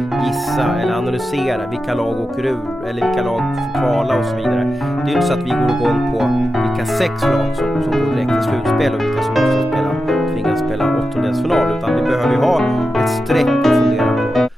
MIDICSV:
0, 0, Header, 1, 2, 480
1, 0, Start_track
1, 0, Key_signature, 3, "minor"
1, 0, Tempo, 728155
1, 548, Time_signature, 3, 2, 24, 8
1, 2473, Tempo, 700117
1, 5353, Tempo, 711744
1, 9759, End_track
2, 0, Start_track
2, 0, Title_t, "Grand piano"
2, 0, Program_c, 0, 0
2, 76, Note_on_c, 0, 65, 76
2, 76, Note_on_c, 0, 80, 65
2, 79, Note_on_c, 0, 49, 83
2, 123, Note_on_c, 0, 81, 66
2, 127, Note_off_c, 0, 80, 0
2, 178, Note_off_c, 0, 81, 0
2, 180, Note_on_c, 0, 80, 60
2, 224, Note_off_c, 0, 49, 0
2, 233, Note_off_c, 0, 80, 0
2, 235, Note_on_c, 0, 81, 62
2, 286, Note_on_c, 0, 80, 62
2, 287, Note_off_c, 0, 81, 0
2, 311, Note_on_c, 0, 50, 87
2, 337, Note_on_c, 0, 81, 62
2, 340, Note_off_c, 0, 80, 0
2, 388, Note_on_c, 0, 80, 72
2, 392, Note_off_c, 0, 81, 0
2, 426, Note_off_c, 0, 50, 0
2, 429, Note_on_c, 0, 53, 80
2, 536, Note_off_c, 0, 65, 0
2, 541, Note_off_c, 0, 80, 0
2, 545, Note_on_c, 0, 54, 77
2, 546, Note_off_c, 0, 53, 0
2, 548, Note_on_c, 0, 66, 74
2, 549, Note_on_c, 0, 78, 73
2, 665, Note_off_c, 0, 66, 0
2, 666, Note_on_c, 0, 68, 68
2, 784, Note_off_c, 0, 68, 0
2, 786, Note_on_c, 0, 69, 68
2, 903, Note_off_c, 0, 69, 0
2, 908, Note_on_c, 0, 66, 71
2, 1022, Note_on_c, 0, 64, 64
2, 1024, Note_off_c, 0, 66, 0
2, 1141, Note_off_c, 0, 64, 0
2, 1146, Note_on_c, 0, 62, 65
2, 1263, Note_off_c, 0, 62, 0
2, 1265, Note_on_c, 0, 61, 62
2, 1383, Note_off_c, 0, 61, 0
2, 1390, Note_on_c, 0, 59, 57
2, 1506, Note_off_c, 0, 59, 0
2, 1511, Note_on_c, 0, 61, 58
2, 1624, Note_on_c, 0, 62, 64
2, 1627, Note_off_c, 0, 61, 0
2, 1723, Note_off_c, 0, 54, 0
2, 1725, Note_off_c, 0, 78, 0
2, 1745, Note_off_c, 0, 62, 0
2, 1750, Note_on_c, 0, 64, 63
2, 1867, Note_on_c, 0, 66, 62
2, 1868, Note_off_c, 0, 64, 0
2, 1985, Note_on_c, 0, 54, 99
2, 1987, Note_off_c, 0, 66, 0
2, 1988, Note_on_c, 0, 69, 80
2, 1988, Note_on_c, 0, 78, 79
2, 2136, Note_off_c, 0, 54, 0
2, 2138, Note_off_c, 0, 78, 0
2, 2229, Note_on_c, 0, 81, 71
2, 2231, Note_on_c, 0, 49, 87
2, 2347, Note_off_c, 0, 81, 0
2, 2357, Note_on_c, 0, 80, 79
2, 2380, Note_off_c, 0, 49, 0
2, 2455, Note_off_c, 0, 69, 0
2, 2469, Note_on_c, 0, 49, 88
2, 2469, Note_on_c, 0, 64, 73
2, 2469, Note_on_c, 0, 78, 73
2, 2470, Note_off_c, 0, 80, 0
2, 2589, Note_off_c, 0, 78, 0
2, 2597, Note_on_c, 0, 76, 71
2, 2621, Note_off_c, 0, 49, 0
2, 2713, Note_off_c, 0, 76, 0
2, 2715, Note_on_c, 0, 45, 83
2, 2718, Note_on_c, 0, 74, 72
2, 2831, Note_on_c, 0, 73, 66
2, 2834, Note_off_c, 0, 74, 0
2, 2865, Note_off_c, 0, 45, 0
2, 2941, Note_off_c, 0, 64, 0
2, 2946, Note_on_c, 0, 47, 84
2, 2947, Note_on_c, 0, 74, 71
2, 2948, Note_on_c, 0, 66, 69
2, 2951, Note_off_c, 0, 73, 0
2, 3099, Note_off_c, 0, 47, 0
2, 3197, Note_on_c, 0, 49, 86
2, 3313, Note_on_c, 0, 50, 82
2, 3314, Note_off_c, 0, 49, 0
2, 3418, Note_off_c, 0, 74, 0
2, 3419, Note_off_c, 0, 66, 0
2, 3430, Note_on_c, 0, 53, 91
2, 3430, Note_on_c, 0, 77, 81
2, 3432, Note_off_c, 0, 50, 0
2, 3433, Note_on_c, 0, 68, 84
2, 3581, Note_off_c, 0, 53, 0
2, 3581, Note_off_c, 0, 77, 0
2, 3583, Note_off_c, 0, 68, 0
2, 3672, Note_on_c, 0, 50, 88
2, 3673, Note_on_c, 0, 78, 70
2, 3675, Note_on_c, 0, 66, 75
2, 3791, Note_off_c, 0, 78, 0
2, 3799, Note_on_c, 0, 80, 84
2, 3821, Note_off_c, 0, 50, 0
2, 3824, Note_off_c, 0, 66, 0
2, 3908, Note_on_c, 0, 65, 70
2, 3909, Note_on_c, 0, 81, 76
2, 3910, Note_on_c, 0, 49, 86
2, 3913, Note_off_c, 0, 80, 0
2, 4059, Note_off_c, 0, 49, 0
2, 4059, Note_off_c, 0, 81, 0
2, 4150, Note_on_c, 0, 80, 74
2, 4151, Note_on_c, 0, 47, 93
2, 4299, Note_off_c, 0, 80, 0
2, 4300, Note_off_c, 0, 47, 0
2, 4375, Note_off_c, 0, 65, 0
2, 4385, Note_on_c, 0, 66, 76
2, 4386, Note_on_c, 0, 45, 90
2, 4386, Note_on_c, 0, 78, 75
2, 4535, Note_off_c, 0, 66, 0
2, 4536, Note_off_c, 0, 78, 0
2, 4619, Note_on_c, 0, 76, 86
2, 4620, Note_on_c, 0, 68, 80
2, 4770, Note_off_c, 0, 76, 0
2, 4771, Note_off_c, 0, 68, 0
2, 4851, Note_off_c, 0, 45, 0
2, 4852, Note_on_c, 0, 73, 100
2, 4853, Note_on_c, 0, 49, 93
2, 4854, Note_on_c, 0, 64, 87
2, 5006, Note_off_c, 0, 73, 0
2, 5007, Note_off_c, 0, 49, 0
2, 5098, Note_on_c, 0, 52, 78
2, 5099, Note_on_c, 0, 68, 84
2, 5214, Note_on_c, 0, 51, 82
2, 5221, Note_off_c, 0, 52, 0
2, 5252, Note_off_c, 0, 68, 0
2, 5329, Note_on_c, 0, 49, 83
2, 5333, Note_on_c, 0, 68, 101
2, 5340, Note_off_c, 0, 51, 0
2, 5456, Note_off_c, 0, 49, 0
2, 5457, Note_on_c, 0, 47, 81
2, 5487, Note_off_c, 0, 68, 0
2, 5566, Note_off_c, 0, 64, 0
2, 5576, Note_on_c, 0, 64, 94
2, 5580, Note_off_c, 0, 47, 0
2, 5581, Note_on_c, 0, 45, 82
2, 5701, Note_off_c, 0, 45, 0
2, 5704, Note_on_c, 0, 44, 80
2, 5729, Note_off_c, 0, 64, 0
2, 5823, Note_off_c, 0, 44, 0
2, 5825, Note_on_c, 0, 61, 82
2, 5826, Note_on_c, 0, 45, 80
2, 5826, Note_on_c, 0, 66, 88
2, 5975, Note_off_c, 0, 66, 0
2, 6058, Note_on_c, 0, 68, 99
2, 6177, Note_on_c, 0, 69, 93
2, 6180, Note_off_c, 0, 68, 0
2, 6293, Note_off_c, 0, 61, 0
2, 6294, Note_off_c, 0, 45, 0
2, 6300, Note_off_c, 0, 69, 0
2, 6300, Note_on_c, 0, 48, 93
2, 6300, Note_on_c, 0, 72, 105
2, 6301, Note_on_c, 0, 63, 93
2, 6453, Note_off_c, 0, 48, 0
2, 6453, Note_off_c, 0, 72, 0
2, 6544, Note_on_c, 0, 49, 76
2, 6548, Note_on_c, 0, 69, 88
2, 6664, Note_off_c, 0, 49, 0
2, 6667, Note_on_c, 0, 51, 82
2, 6698, Note_off_c, 0, 69, 0
2, 6773, Note_off_c, 0, 63, 0
2, 6786, Note_off_c, 0, 51, 0
2, 6787, Note_on_c, 0, 68, 89
2, 6791, Note_on_c, 0, 60, 82
2, 6792, Note_on_c, 0, 52, 88
2, 6938, Note_off_c, 0, 68, 0
2, 6942, Note_off_c, 0, 52, 0
2, 7032, Note_on_c, 0, 51, 76
2, 7033, Note_on_c, 0, 66, 92
2, 7182, Note_off_c, 0, 51, 0
2, 7183, Note_off_c, 0, 66, 0
2, 7259, Note_off_c, 0, 60, 0
2, 7273, Note_on_c, 0, 49, 73
2, 7274, Note_on_c, 0, 64, 88
2, 7275, Note_on_c, 0, 61, 76
2, 7423, Note_off_c, 0, 49, 0
2, 7425, Note_off_c, 0, 61, 0
2, 7517, Note_on_c, 0, 47, 78
2, 7517, Note_on_c, 0, 63, 70
2, 7666, Note_off_c, 0, 47, 0
2, 7666, Note_off_c, 0, 63, 0
2, 7743, Note_off_c, 0, 64, 0
2, 7756, Note_on_c, 0, 52, 87
2, 7757, Note_on_c, 0, 64, 101
2, 7757, Note_on_c, 0, 68, 86
2, 7906, Note_off_c, 0, 52, 0
2, 7907, Note_off_c, 0, 64, 0
2, 7907, Note_off_c, 0, 68, 0
2, 7994, Note_on_c, 0, 51, 81
2, 7996, Note_on_c, 0, 73, 75
2, 7997, Note_on_c, 0, 59, 88
2, 8114, Note_off_c, 0, 73, 0
2, 8119, Note_on_c, 0, 71, 83
2, 8145, Note_off_c, 0, 51, 0
2, 8147, Note_off_c, 0, 59, 0
2, 8236, Note_off_c, 0, 71, 0
2, 8239, Note_on_c, 0, 59, 96
2, 8240, Note_on_c, 0, 49, 83
2, 8240, Note_on_c, 0, 69, 78
2, 8357, Note_off_c, 0, 69, 0
2, 8366, Note_on_c, 0, 68, 78
2, 8388, Note_off_c, 0, 59, 0
2, 8389, Note_off_c, 0, 49, 0
2, 8479, Note_off_c, 0, 68, 0
2, 8480, Note_on_c, 0, 56, 97
2, 8481, Note_on_c, 0, 47, 80
2, 8484, Note_on_c, 0, 66, 77
2, 8597, Note_off_c, 0, 66, 0
2, 8607, Note_on_c, 0, 64, 74
2, 8627, Note_off_c, 0, 56, 0
2, 8628, Note_off_c, 0, 47, 0
2, 8718, Note_off_c, 0, 64, 0
2, 8721, Note_on_c, 0, 57, 95
2, 8721, Note_on_c, 0, 66, 80
2, 8724, Note_on_c, 0, 45, 79
2, 8867, Note_off_c, 0, 57, 0
2, 8869, Note_off_c, 0, 45, 0
2, 8957, Note_on_c, 0, 49, 84
2, 8958, Note_on_c, 0, 59, 99
2, 9072, Note_off_c, 0, 59, 0
2, 9075, Note_on_c, 0, 61, 97
2, 9103, Note_off_c, 0, 49, 0
2, 9180, Note_off_c, 0, 66, 0
2, 9190, Note_off_c, 0, 61, 0
2, 9190, Note_on_c, 0, 63, 117
2, 9193, Note_on_c, 0, 68, 85
2, 9194, Note_on_c, 0, 47, 93
2, 9339, Note_off_c, 0, 63, 0
2, 9341, Note_off_c, 0, 47, 0
2, 9341, Note_off_c, 0, 68, 0
2, 9424, Note_on_c, 0, 69, 81
2, 9425, Note_on_c, 0, 45, 81
2, 9425, Note_on_c, 0, 61, 92
2, 9543, Note_off_c, 0, 69, 0
2, 9547, Note_on_c, 0, 71, 87
2, 9575, Note_off_c, 0, 45, 0
2, 9575, Note_off_c, 0, 61, 0
2, 9665, Note_off_c, 0, 71, 0
2, 9666, Note_on_c, 0, 75, 88
2, 9670, Note_on_c, 0, 47, 82
2, 9670, Note_on_c, 0, 59, 105
2, 9759, Note_off_c, 0, 47, 0
2, 9759, Note_off_c, 0, 59, 0
2, 9759, Note_off_c, 0, 75, 0
2, 9759, End_track
0, 0, End_of_file